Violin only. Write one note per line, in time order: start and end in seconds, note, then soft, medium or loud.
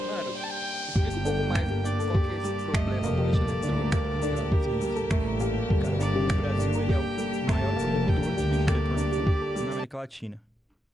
0.00 0.36 C5 loud
0.36 0.45 G5 loud
0.43 0.52 A5 medium
0.51 0.95 G5 loud
0.95 1.87 G5 loud
1.86 2.76 D5 loud
2.74 3.36 D#5 loud
3.34 3.93 D5 loud
3.94 4.54 D5 medium
4.53 5.41 A#4 medium
6.00 6.56 D5 loud
6.90 7.45 G5 loud
7.50 8.11 A5 loud
8.09 8.69 G5 loud
8.68 9.81 D5 loud
9.79 9.84 A5 medium